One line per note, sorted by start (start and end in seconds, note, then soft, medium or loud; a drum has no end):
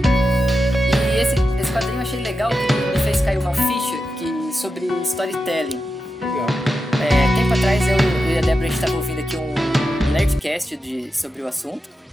0.00 3.14 B3 loud
0.00 1.95 D4 medium
0.00 0.71 F#4 medium
0.04 2.90 B1 medium
0.04 0.67 C#5 medium
0.04 kick loud
0.04 closed hi-hat medium
0.48 open hi-hat medium
0.75 1.31 C#5 loud
0.92 snare loud
0.92 closed hi-hat medium
1.36 1.80 F#4 medium
1.36 kick medium
1.36 closed hi-hat medium
1.63 snare soft
1.81 4.24 F#4 medium
1.81 closed hi-hat medium
2.25 closed hi-hat medium
2.51 2.90 B4 medium
2.51 snare soft
2.69 5.59 C#4 medium
2.69 snare loud
2.69 closed hi-hat medium
2.95 3.57 C#2 medium
2.95 snare medium
3.13 kick medium
3.13 closed hi-hat medium
3.57 6.21 B3 loud
4.89 5.33 F#4 medium
5.33 7.77 F#4 medium
6.21 7.10 B3 medium
6.48 snare medium
6.66 snare medium
6.93 snare medium
7.10 9.96 B1 medium
7.10 10.21 B3 medium
7.10 7.73 F#4 medium
7.10 kick loud
7.10 closed hi-hat medium
7.10 crash medium
7.55 open hi-hat medium
7.81 8.37 F#4 loud
7.99 snare loud
7.99 closed hi-hat medium
8.42 8.86 F#4 medium
8.42 kick medium
8.42 closed hi-hat medium
8.69 snare soft
8.87 10.39 F#4 medium
8.87 closed hi-hat medium
9.31 closed hi-hat medium
9.57 9.96 E4 medium
9.57 snare soft
9.74 10.39 D4 medium
9.74 snare loud
9.74 closed hi-hat medium
10.00 10.39 C#2 medium
10.00 snare soft
10.19 kick medium
10.19 closed hi-hat medium